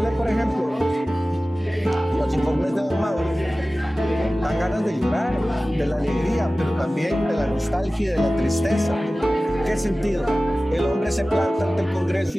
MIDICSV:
0, 0, Header, 1, 3, 480
1, 0, Start_track
1, 0, Tempo, 525855
1, 974, Time_signature, 4, 2, 24, 8
1, 11227, End_track
2, 0, Start_track
2, 0, Title_t, "Nylon-string guitar"
2, 0, Program_c, 0, 24
2, 0, Note_on_c, 0, 60, 63
2, 0, Note_on_c, 0, 62, 63
2, 0, Note_on_c, 0, 69, 59
2, 23, Note_on_c, 0, 48, 50
2, 221, Note_off_c, 0, 60, 0
2, 222, Note_off_c, 0, 62, 0
2, 227, Note_off_c, 0, 69, 0
2, 254, Note_on_c, 0, 60, 57
2, 259, Note_on_c, 0, 62, 55
2, 259, Note_on_c, 0, 69, 54
2, 696, Note_off_c, 0, 60, 0
2, 696, Note_off_c, 0, 69, 0
2, 697, Note_off_c, 0, 62, 0
2, 729, Note_on_c, 0, 60, 54
2, 732, Note_on_c, 0, 62, 60
2, 736, Note_on_c, 0, 69, 63
2, 933, Note_off_c, 0, 60, 0
2, 933, Note_off_c, 0, 62, 0
2, 937, Note_off_c, 0, 69, 0
2, 954, Note_off_c, 0, 48, 0
2, 973, Note_on_c, 0, 53, 52
2, 976, Note_on_c, 0, 60, 49
2, 979, Note_on_c, 0, 62, 51
2, 984, Note_on_c, 0, 69, 56
2, 1656, Note_off_c, 0, 60, 0
2, 1658, Note_off_c, 0, 62, 0
2, 1661, Note_off_c, 0, 69, 0
2, 1688, Note_on_c, 0, 60, 63
2, 1698, Note_on_c, 0, 62, 62
2, 1700, Note_on_c, 0, 69, 66
2, 1909, Note_off_c, 0, 53, 0
2, 1925, Note_on_c, 0, 48, 56
2, 2132, Note_off_c, 0, 60, 0
2, 2137, Note_off_c, 0, 69, 0
2, 2138, Note_off_c, 0, 62, 0
2, 2165, Note_on_c, 0, 60, 59
2, 2169, Note_on_c, 0, 62, 55
2, 2172, Note_on_c, 0, 69, 59
2, 2612, Note_off_c, 0, 60, 0
2, 2612, Note_off_c, 0, 62, 0
2, 2613, Note_off_c, 0, 69, 0
2, 2648, Note_on_c, 0, 53, 61
2, 2650, Note_on_c, 0, 57, 58
2, 2656, Note_on_c, 0, 64, 63
2, 2865, Note_off_c, 0, 48, 0
2, 2904, Note_on_c, 0, 50, 51
2, 3572, Note_off_c, 0, 57, 0
2, 3573, Note_off_c, 0, 53, 0
2, 3576, Note_off_c, 0, 64, 0
2, 3622, Note_on_c, 0, 53, 61
2, 3627, Note_on_c, 0, 57, 61
2, 3634, Note_on_c, 0, 64, 62
2, 3835, Note_off_c, 0, 50, 0
2, 3865, Note_on_c, 0, 45, 58
2, 4060, Note_off_c, 0, 53, 0
2, 4060, Note_off_c, 0, 57, 0
2, 4065, Note_off_c, 0, 64, 0
2, 4101, Note_on_c, 0, 53, 59
2, 4101, Note_on_c, 0, 57, 56
2, 4107, Note_on_c, 0, 64, 72
2, 4538, Note_off_c, 0, 57, 0
2, 4539, Note_off_c, 0, 53, 0
2, 4541, Note_off_c, 0, 64, 0
2, 4576, Note_on_c, 0, 54, 59
2, 4582, Note_on_c, 0, 59, 66
2, 4587, Note_on_c, 0, 61, 70
2, 4795, Note_off_c, 0, 45, 0
2, 4819, Note_on_c, 0, 45, 52
2, 5496, Note_off_c, 0, 54, 0
2, 5499, Note_off_c, 0, 59, 0
2, 5502, Note_off_c, 0, 61, 0
2, 5539, Note_on_c, 0, 54, 59
2, 5545, Note_on_c, 0, 59, 62
2, 5549, Note_on_c, 0, 61, 67
2, 5752, Note_off_c, 0, 45, 0
2, 5772, Note_on_c, 0, 52, 53
2, 5977, Note_off_c, 0, 54, 0
2, 5981, Note_off_c, 0, 59, 0
2, 5981, Note_off_c, 0, 61, 0
2, 6006, Note_on_c, 0, 54, 56
2, 6012, Note_on_c, 0, 59, 53
2, 6013, Note_on_c, 0, 61, 63
2, 6451, Note_off_c, 0, 54, 0
2, 6453, Note_off_c, 0, 61, 0
2, 6454, Note_off_c, 0, 59, 0
2, 6482, Note_on_c, 0, 56, 57
2, 6486, Note_on_c, 0, 61, 52
2, 6490, Note_on_c, 0, 64, 66
2, 6708, Note_off_c, 0, 52, 0
2, 6725, Note_on_c, 0, 45, 50
2, 7188, Note_off_c, 0, 56, 0
2, 7189, Note_off_c, 0, 61, 0
2, 7192, Note_off_c, 0, 64, 0
2, 7453, Note_on_c, 0, 56, 62
2, 7463, Note_on_c, 0, 61, 63
2, 7463, Note_on_c, 0, 64, 68
2, 7664, Note_off_c, 0, 45, 0
2, 7703, Note_on_c, 0, 52, 54
2, 7894, Note_off_c, 0, 56, 0
2, 7898, Note_off_c, 0, 64, 0
2, 7899, Note_off_c, 0, 61, 0
2, 7939, Note_on_c, 0, 56, 64
2, 7945, Note_on_c, 0, 61, 58
2, 7948, Note_on_c, 0, 64, 64
2, 8378, Note_off_c, 0, 56, 0
2, 8379, Note_off_c, 0, 61, 0
2, 8379, Note_off_c, 0, 64, 0
2, 8413, Note_on_c, 0, 60, 50
2, 8418, Note_on_c, 0, 62, 61
2, 8421, Note_on_c, 0, 69, 74
2, 8633, Note_off_c, 0, 52, 0
2, 8655, Note_on_c, 0, 53, 54
2, 9334, Note_off_c, 0, 60, 0
2, 9336, Note_off_c, 0, 62, 0
2, 9337, Note_off_c, 0, 69, 0
2, 9374, Note_on_c, 0, 60, 65
2, 9377, Note_on_c, 0, 62, 74
2, 9379, Note_on_c, 0, 69, 64
2, 9589, Note_off_c, 0, 53, 0
2, 9606, Note_on_c, 0, 48, 54
2, 9814, Note_off_c, 0, 60, 0
2, 9815, Note_off_c, 0, 62, 0
2, 9816, Note_off_c, 0, 69, 0
2, 9842, Note_on_c, 0, 59, 59
2, 9848, Note_on_c, 0, 65, 62
2, 9852, Note_on_c, 0, 68, 60
2, 10065, Note_off_c, 0, 48, 0
2, 10288, Note_off_c, 0, 59, 0
2, 10290, Note_off_c, 0, 65, 0
2, 10293, Note_off_c, 0, 68, 0
2, 10320, Note_on_c, 0, 61, 64
2, 10324, Note_on_c, 0, 64, 54
2, 10328, Note_on_c, 0, 69, 66
2, 10571, Note_on_c, 0, 54, 51
2, 11227, Note_off_c, 0, 54, 0
2, 11227, Note_off_c, 0, 61, 0
2, 11227, Note_off_c, 0, 64, 0
2, 11227, Note_off_c, 0, 69, 0
2, 11227, End_track
3, 0, Start_track
3, 0, Title_t, "Sub bass"
3, 0, Program_c, 1, 38
3, 9, Note_on_c, 1, 36, 109
3, 235, Note_off_c, 1, 36, 0
3, 248, Note_on_c, 1, 36, 90
3, 474, Note_off_c, 1, 36, 0
3, 726, Note_on_c, 1, 41, 74
3, 841, Note_off_c, 1, 41, 0
3, 969, Note_on_c, 1, 41, 95
3, 1932, Note_on_c, 1, 36, 112
3, 1946, Note_off_c, 1, 41, 0
3, 2156, Note_off_c, 1, 36, 0
3, 2165, Note_on_c, 1, 36, 88
3, 2392, Note_off_c, 1, 36, 0
3, 2646, Note_on_c, 1, 41, 86
3, 2761, Note_off_c, 1, 41, 0
3, 2896, Note_on_c, 1, 38, 92
3, 3852, Note_on_c, 1, 33, 111
3, 3866, Note_off_c, 1, 38, 0
3, 4076, Note_off_c, 1, 33, 0
3, 4100, Note_on_c, 1, 33, 87
3, 4320, Note_off_c, 1, 33, 0
3, 4579, Note_on_c, 1, 38, 81
3, 4687, Note_off_c, 1, 38, 0
3, 4820, Note_on_c, 1, 33, 88
3, 5778, Note_on_c, 1, 40, 108
3, 5792, Note_off_c, 1, 33, 0
3, 5999, Note_off_c, 1, 40, 0
3, 6009, Note_on_c, 1, 40, 88
3, 6234, Note_off_c, 1, 40, 0
3, 6492, Note_on_c, 1, 33, 77
3, 6604, Note_off_c, 1, 33, 0
3, 6729, Note_on_c, 1, 33, 99
3, 7689, Note_on_c, 1, 40, 113
3, 7703, Note_off_c, 1, 33, 0
3, 7914, Note_off_c, 1, 40, 0
3, 7933, Note_on_c, 1, 40, 91
3, 8156, Note_off_c, 1, 40, 0
3, 8413, Note_on_c, 1, 33, 81
3, 8524, Note_off_c, 1, 33, 0
3, 8654, Note_on_c, 1, 29, 103
3, 9608, Note_on_c, 1, 36, 105
3, 9622, Note_off_c, 1, 29, 0
3, 9832, Note_off_c, 1, 36, 0
3, 9853, Note_on_c, 1, 36, 96
3, 9964, Note_off_c, 1, 36, 0
3, 10094, Note_on_c, 1, 37, 100
3, 10316, Note_off_c, 1, 37, 0
3, 10337, Note_on_c, 1, 41, 81
3, 10446, Note_off_c, 1, 41, 0
3, 10572, Note_on_c, 1, 42, 94
3, 11227, Note_off_c, 1, 42, 0
3, 11227, End_track
0, 0, End_of_file